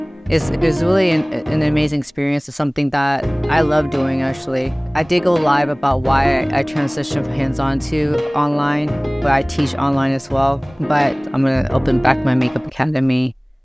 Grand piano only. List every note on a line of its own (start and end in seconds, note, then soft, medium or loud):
0.00 0.18 F3 medium
0.00 0.18 G#3 medium
0.00 0.18 C4 medium
0.00 0.19 D#4 loud
0.40 1.38 G3 medium
0.40 1.39 A#3 medium
0.40 1.39 C4 medium
0.40 1.39 D#4 loud
1.46 1.81 G3 medium
1.46 1.82 A#3 medium
1.46 1.82 C4 medium
1.46 1.82 D#4 loud
3.22 5.01 F3 loud
3.22 5.01 G#3 medium
3.22 5.02 C4 medium
3.22 5.02 D#4 loud
5.17 5.82 F3 medium
5.17 5.83 G#3 medium
5.17 5.83 C4 medium
5.17 5.83 D#4 loud
6.04 7.03 G3 loud
6.04 7.03 A#3 medium
6.04 7.04 C4 medium
6.04 7.04 D#4 loud
7.10 8.42 G3 medium
7.10 8.42 A#3 medium
7.10 8.42 C4 medium
7.10 8.43 D#4 loud
8.51 8.84 G3 medium
8.51 8.84 A#3 medium
8.51 8.85 C4 medium
8.51 8.85 D#4 medium
8.87 10.66 F3 loud
8.87 10.66 G#3 medium
8.87 10.66 C4 medium
8.87 10.67 D#4 loud
10.82 11.47 F3 medium
10.82 11.47 G#3 medium
10.82 11.48 C4 medium
10.82 11.48 D#4 loud
11.69 12.68 G3 medium
11.69 12.68 A#3 medium
11.69 12.68 C4 medium
11.69 12.69 D#4 loud